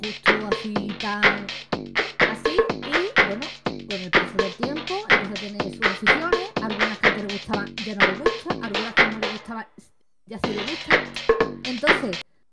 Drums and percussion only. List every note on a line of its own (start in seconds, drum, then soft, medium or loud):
0.03 open hi-hat loud
0.03 tambourine medium
0.17 closed hi-hat soft
0.27 kick loud
0.27 snare loud
0.27 clap loud
0.27 closed hi-hat medium
0.27 tambourine medium
0.41 closed hi-hat soft
0.52 cross-stick medium
0.52 open hi-hat loud
0.52 tambourine medium
0.65 closed hi-hat soft
0.75 kick loud
0.75 closed hi-hat medium
0.75 tambourine medium
0.89 snare soft
0.89 closed hi-hat soft
1.00 open hi-hat loud
1.00 tambourine medium
1.13 closed hi-hat soft
1.24 kick loud
1.24 snare loud
1.24 clap loud
1.24 closed hi-hat medium
1.24 tambourine medium
1.38 closed hi-hat soft
1.49 open hi-hat loud
1.49 tambourine medium
1.62 closed hi-hat soft
1.72 kick loud
1.72 closed hi-hat medium
1.72 tambourine medium
1.86 closed hi-hat soft
1.97 clap medium
1.97 open hi-hat loud
1.97 tambourine medium
2.10 closed hi-hat soft
2.21 kick loud
2.21 snare loud
2.21 clap loud
2.21 closed hi-hat medium
2.21 tambourine medium
2.34 closed hi-hat soft
2.45 cross-stick medium
2.45 open hi-hat loud
2.45 tambourine medium
2.58 cross-stick medium
2.69 kick loud
2.69 closed hi-hat medium
2.69 tambourine medium
2.69 shaker medium
2.82 snare medium
2.82 closed hi-hat soft
2.94 clap medium
2.94 open hi-hat loud
2.94 tambourine medium
2.94 shaker medium
3.07 closed hi-hat soft
3.07 shaker soft
3.18 kick loud
3.18 snare loud
3.18 clap loud
3.18 closed hi-hat medium
3.18 tambourine medium
3.18 shaker medium
3.31 closed hi-hat soft
3.31 shaker soft
3.42 open hi-hat loud
3.42 tambourine medium
3.42 shaker medium
3.55 closed hi-hat soft
3.55 shaker soft
3.66 kick loud
3.66 closed hi-hat medium
3.66 tambourine medium
3.66 shaker medium
3.79 closed hi-hat soft
3.91 open hi-hat loud
3.91 tambourine medium
3.91 shaker medium
4.03 closed hi-hat soft
4.03 shaker soft
4.14 kick loud
4.14 snare loud
4.14 clap loud
4.14 closed hi-hat medium
4.14 tambourine medium
4.14 shaker medium
4.27 closed hi-hat soft
4.27 shaker soft
4.39 cross-stick medium
4.39 open hi-hat loud
4.39 tambourine medium
4.39 shaker medium
4.52 closed hi-hat soft
4.52 shaker soft
4.63 kick loud
4.63 closed hi-hat medium
4.63 tambourine medium
4.63 shaker soft
4.76 snare soft
4.76 closed hi-hat soft
4.87 open hi-hat loud
4.87 tambourine medium
4.87 shaker medium
5.00 closed hi-hat soft
5.00 shaker soft
5.11 kick loud
5.11 snare loud
5.11 clap loud
5.11 closed hi-hat medium
5.11 tambourine medium
5.11 shaker soft
5.24 closed hi-hat soft
5.24 shaker soft
5.36 open hi-hat loud
5.36 tambourine medium
5.36 shaker medium
5.49 closed hi-hat soft
5.49 shaker soft
5.59 kick loud
5.59 closed hi-hat medium
5.59 tambourine medium
5.59 shaker soft
5.73 closed hi-hat soft
5.84 clap medium
5.84 open hi-hat loud
5.84 tambourine medium
5.84 shaker medium
5.97 shaker soft
6.08 kick loud
6.08 snare loud
6.08 clap loud
6.08 closed hi-hat medium
6.08 tambourine medium
6.08 shaker soft
6.21 closed hi-hat soft
6.21 shaker soft
6.32 cross-stick medium
6.32 open hi-hat loud
6.32 tambourine medium
6.32 shaker medium
6.45 closed hi-hat soft
6.45 shaker soft
6.56 kick loud
6.56 closed hi-hat medium
6.56 tambourine medium
6.56 shaker soft
6.70 snare medium
6.70 closed hi-hat soft
6.81 clap medium
6.81 open hi-hat loud
6.81 tambourine medium
6.81 shaker medium
6.94 closed hi-hat soft
6.94 shaker soft
7.05 kick loud
7.05 snare loud
7.05 clap loud
7.05 closed hi-hat medium
7.05 tambourine medium
7.05 shaker soft
7.18 closed hi-hat soft
7.18 shaker soft
7.29 open hi-hat loud
7.29 tambourine medium
7.29 shaker medium
7.42 closed hi-hat soft
7.42 shaker soft
7.53 kick loud
7.53 closed hi-hat loud
7.53 tambourine medium
7.53 shaker soft
7.67 closed hi-hat soft
7.78 open hi-hat loud
7.78 tambourine medium
7.78 shaker medium
7.91 closed hi-hat soft
7.91 shaker soft
8.02 kick loud
8.02 snare loud
8.02 clap loud
8.02 closed hi-hat medium
8.02 tambourine medium
8.02 shaker soft
8.15 closed hi-hat soft
8.15 shaker soft
8.26 cross-stick medium
8.26 open hi-hat loud
8.26 tambourine medium
8.26 shaker medium
8.39 closed hi-hat soft
8.39 shaker soft
8.50 kick loud
8.50 closed hi-hat medium
8.50 tambourine medium
8.50 shaker medium
8.63 snare soft
8.63 closed hi-hat soft
8.74 snare loud
8.74 open hi-hat loud
8.74 tambourine medium
8.74 shaker medium
8.88 closed hi-hat soft
8.88 shaker soft
8.98 kick loud
8.98 snare loud
8.98 clap loud
8.98 closed hi-hat loud
8.98 tambourine medium
8.98 shaker soft
9.12 closed hi-hat soft
9.12 shaker soft
9.22 snare loud
9.22 open hi-hat loud
9.22 tambourine medium
9.22 shaker medium
9.36 closed hi-hat soft
9.36 shaker soft
10.44 kick loud
10.44 closed hi-hat medium
10.44 tambourine medium
10.44 crash loud
10.44 shaker medium
10.57 snare medium
10.57 closed hi-hat soft
10.67 open hi-hat loud
10.67 tambourine medium
10.67 shaker medium
10.80 closed hi-hat soft
10.80 closed hi-hat medium
10.80 shaker soft
10.92 kick loud
10.92 snare loud
10.92 clap loud
10.92 closed hi-hat medium
10.92 tambourine medium
10.92 shaker medium
11.05 closed hi-hat soft
11.05 shaker soft
11.16 open hi-hat loud
11.16 tambourine medium
11.16 shaker loud
11.29 cross-stick medium
11.29 closed hi-hat medium
11.29 shaker soft
11.40 kick loud
11.40 cross-stick medium
11.40 closed hi-hat medium
11.40 tambourine medium
11.40 shaker medium
11.65 open hi-hat loud
11.65 tambourine medium
11.65 shaker loud
11.78 closed hi-hat medium
11.78 shaker soft
11.89 kick loud
11.89 snare loud
11.89 clap loud
11.89 closed hi-hat medium
11.89 tambourine medium
11.89 shaker medium
12.02 shaker soft
12.13 open hi-hat loud
12.13 tambourine medium
12.13 shaker medium